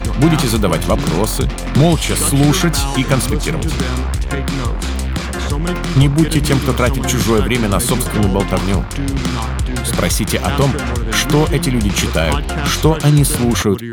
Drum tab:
CC |----------------|----------------|x---------------|----------------|
HH |x-x-x-x-x-x-x-x-|x-x-x-x-x-x-x-x-|x-x-x-x-x-x-x-x-|x-x-x-x-x-x-x-x-|
SD |-o-ooo-----ooo--|-o-ooo--o---o---|---oo------oo---|----o---o---oo-o|
BD |o-----o---o-----|o-----o---------|o-----o---o-----|o-----o---------|

CC |----------------|----------------|----------------|----------------|
HH |x-x-x-x-x-x-x-x-|x-x-x-x-x-x-x-x-|x-x-x-x-x-x-x-x-|x-x-x-x-x-x-x-x-|
SD |---oo------oo---|----o---o---oo-o|---oo------oo---|----o---o---oo-o|
BD |o-----o---o-----|o-----o---o-----|o-----o---o-----|o-----o---------|

CC |----------------|----------------|
HH |x-x-x-x-x-x-x-x-|x-x-x-x-x-x-x-x-|
SD |---oo------oo---|---oo---o---oo--|
BD |o-----o---o-----|o-----o---o--o--|